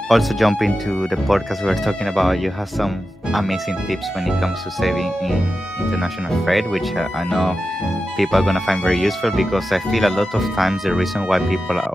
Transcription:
0.03 A5
0.15 G#1 C#3 F#3 C#4 D#4 F#4 G#4 G#5
0.66 G#1 D#3 F#3 C4 D#4 F#4 G#4 F#5
1.16 C#2 C#3 E3 G#3 C#4 E4 G#4 E5
1.68 G#1 C#3 E3 G#3 C#4 E4 G#4
2.19 C#2 C#3 E3 G#3 C#4 E4 G#4
2.71 G#1 C#3 E3 G#3 C#4 E4 G#4
3.24 E2 B2 D#3 G#3 B3 D#4 E4 G#4 E5 G#5
3.51 E5
3.75 B1 B2 D#3 G#3 B3 D#4 E4 G#4 G#5
4.03 F#5
4.25 F#1 C#3 E3 A#3 C#4 E4 F#4 A#4 E5 G#5
4.53 D#5
4.78 C#2 C#3 E3 A#3 C#4 E4 F#4 A#4 C#5
5.28 F#1 B2 F#3 A3 D#4 F#4 A4 B4 D#5 F#5
5.79 F#1 B2 F#3 A3 D#4 F#4 A4 B4
6.29 E2 B2 E3 G#3 B3 E4 F#4 G#4 B4 F#5
6.80 B1 B2 E3 G#3 B3 E4 F#4 G#4 B5
7.05 D2
7.30 E2 E3 G#3 C#4 E4 G#4 G#5 B5
7.57 A5
7.79 E2 E3 G#3 C#4 E4 G#4 G#5
8.07 B5
8.31 F#1 C#3 F#3 A3 C#4 F#4 A4 A5 C#6
8.58 G#5
8.82 C#2 C#3 F#3 A3 C#4 F#4 A4 F#5
9.09 E5
9.32 B1 B2 D#3 A3 B3 D#4 F#4 A4 D#5 B5
9.60 G#5
9.84 F#1 B2 D#3 A3 B3 D#4 F#4 A4 F#5
10.11 E5
10.35 B1 B2 D#3 A3 B3 D#4 F#4 A4 D#5
10.87 F#1 B2 D#3 A3 B3 D#4 F#4 A4
11.39 E2 B2 E3 B3 E4 F#4 B5

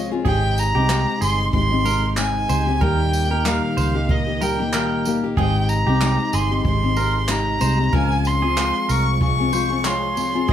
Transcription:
Already playing: C2 F3 G#3 C4 F4 G#4
0.11 C4 F4 G#4
0.25 G#1 C3 G#3 C4 D#4 G4 G#4 G5, kick
0.58 A#5, tambourine
0.75 C2 C4 D#4 G4
0.89 G#3 C4 D#4 G4, clap, tambourine
1.21 G1 G#4 C6, tambourine
1.53 G#1 G#3 C4 D#4 G4 C6, kick
1.70 C4 D#4 G4
1.85 G#3 C4 D#4 G4 A#4, tambourine
2.17 G#3 C4 D#4 G#5, clap, tambourine
2.49 C#2 G#3 C4 D#4 G4 C5, tambourine
2.67 C4 D#4 G4
2.81 D#2 A#2 D#3 G3 A#3 D#4 G4 A#4 G5, kick
3.13 tambourine
3.30 A#3 D#4 G4 A#4
3.44 D#3 G3 A#3 D#4 G4 F5, clap, tambourine
3.77 C#2 C5, tambourine
3.95 A#3 D#4 G4
4.09 G3 A#3 D#4 G4 D#5, kick
4.26 A#3 D#4 G4
4.41 G3 A#3 D#4 G4 A#4 G5, tambourine
4.58 A#3 D#4 G4
4.73 D#3 G3 A#3 D#4 G4 A#4, clap, tambourine
5.05 G3 A#3 D#4 G4, tambourine
5.24 A#3 D#4 G4
5.37 G#1 C3 G#3 C4 D#4 G4 G#4 G5, kick
5.69 A#5, tambourine
5.87 C2 C4 D#4 G4
6.01 G#3 C4 D#4 G4, clap, tambourine
6.33 G1 G#4 C6, tambourine
6.51 C4 D#4 G4
6.65 G#1 G#3 C4 D#4 G4 C6, kick
6.82 C4 D#4 G4
6.97 G#3 C4 D#4 G4 A#4, tambourine
7.28 G#3 C4 D#4 G4 A#5, clap, tambourine
7.59 C2 G#3 C4 D#4 G4 C5, tambourine
7.77 C4 D#4 G4
7.93 C#2 C#3 F3 G#3 C4 F4 G#4 A#4 G#5, kick
8.25 C6, tambourine
8.41 C4 F4 G#4
8.56 G#3 C4 F4 G#4, clap, tambourine
8.89 C2 A#4 C#6, tambourine
9.20 G#3 C4 F4 G#4 C#6, kick
9.38 C4 F4 G#4
9.52 G#3 C4 F4 G#4 C5, tambourine
9.70 C4 F4 G#4
9.84 G#3 F4 G#4 C#5 C6, clap, tambourine
10.16 G#3 C4 F4 G#4, tambourine
10.34 C4 F4 G#4
10.48 G#1 G#3 C4 D#4 G4 G#4, kick

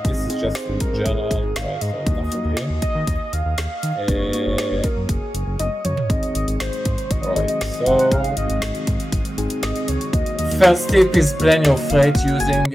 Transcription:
Already playing: D#5
0.05 G#1 C4 D#4 G#4, kick, closed hi-hat
0.17 G#1
0.30 C4 D#4 G#4, closed hi-hat
0.43 G#1
0.55 C5, snare, closed hi-hat
0.68 G#1
0.80 A#4, kick, closed hi-hat
0.93 G#2
1.06 G#1 G#4, kick, closed hi-hat
1.31 G#1, kick, closed hi-hat
1.44 G#1
1.56 G#1 F5, snare, closed hi-hat
1.81 G#2 D#5, closed hi-hat
2.06 D#2 A#3 D#4 F#4, kick, closed hi-hat
2.19 D#2
2.32 A#3 D#4 F#4, closed hi-hat
2.44 D#2
2.57 snare, closed hi-hat
2.70 D#2
2.82 D#5, kick, closed hi-hat
2.95 D#3
3.07 D#2, kick, closed hi-hat
3.33 D#2 F5, closed hi-hat
3.45 D#2
3.58 D#2, snare, closed hi-hat
3.83 D#3, closed hi-hat
4.08 F#1 A#3 C#4 F#4 C#5, kick, closed hi-hat
4.21 F#1
4.33 A#3 C#4 F#4 C#5, closed hi-hat
4.46 F#1
4.58 snare, closed hi-hat
4.71 F#1
4.84 A#4, kick, closed hi-hat
4.96 F#2
5.09 F#1 G#4, kick, closed hi-hat
5.34 F#1, closed hi-hat
5.47 F#1
5.59 F#1 D#5, closed hi-hat, high tom
5.85 F#2 C#5, closed hi-hat, mid tom
5.97 floor tom
6.10 G#1 D#3 G#3 C4 D#4 F#4 G#4 D#5, kick, closed hi-hat
6.23 closed hi-hat
6.35 G#1 D#5, closed hi-hat
6.48 G#1, closed hi-hat
6.60 G#1 C5, snare, closed hi-hat
6.73 closed hi-hat
6.85 G#2, kick, closed hi-hat
6.98 closed hi-hat
7.11 G#1 D#5, kick, closed hi-hat
7.23 closed hi-hat
7.36 G#1 C4 D#4 G#4, closed hi-hat
7.48 D#5, closed hi-hat
7.61 G#1, snare, closed hi-hat
7.74 closed hi-hat
7.86 F#1 F#5, closed hi-hat
7.99 closed hi-hat
8.11 G#1 C4 D#4 G#4 F5, kick, closed hi-hat
8.24 closed hi-hat
8.37 G#1 D#5, closed hi-hat
8.49 G#1, closed hi-hat
8.62 G#1, snare, closed hi-hat
8.75 closed hi-hat
8.87 G#2, kick, closed hi-hat
9.00 closed hi-hat
9.12 G#1, kick, closed hi-hat
9.25 closed hi-hat
9.37 G#1 C4 D#4 G#4, closed hi-hat
9.50 closed hi-hat
9.63 G#1 D#5, snare, closed hi-hat
9.76 closed hi-hat
9.88 C#2 C#5, closed hi-hat
10.01 closed hi-hat
10.13 D#2 F#3 A#3 D#4 F#4 D#5 F5, kick, closed hi-hat
10.26 closed hi-hat
10.38 D#2 D#5, closed hi-hat
10.51 D#2, closed hi-hat
10.64 D#2 C5, snare, closed hi-hat
10.77 closed hi-hat
10.89 D#3, kick, closed hi-hat
11.02 closed hi-hat
11.14 D#2 C#5, kick, closed hi-hat
11.27 closed hi-hat
11.39 D#2 A#3 D#4 F#4, closed hi-hat
11.52 D#5, closed hi-hat
11.64 D#2, snare, closed hi-hat
11.77 closed hi-hat
11.90 F1 F5, closed hi-hat
12.03 closed hi-hat
12.15 F#1 C#3 F#3 G#3 A#3 C#4 F#4 F#5, kick, closed hi-hat
12.28 closed hi-hat
12.40 F#1 G#5, closed hi-hat
12.53 F#1, closed hi-hat

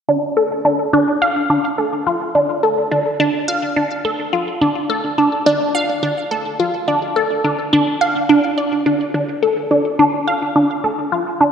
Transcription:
0.09 D4
0.37 A4
0.65 D4
0.93 D4
1.22 F5
1.50 D4
1.78 A4
2.07 F4
2.35 D4
2.63 A4
2.91 D4
3.20 D4
3.48 F5
3.76 D4
4.05 A4
4.33 F4
4.61 D4
4.90 A4
5.18 D4
5.46 D4
5.75 F5
6.03 D4
6.31 A4
6.60 F4
6.88 D4
7.16 A4
7.44 D4
7.73 D4
8.01 F5
8.29 D4
8.58 D5
8.86 D4
9.14 D4
9.43 A4
9.71 D4
9.99 D4
10.27 F5
10.56 D4
10.84 A4
11.12 F4
11.41 D4

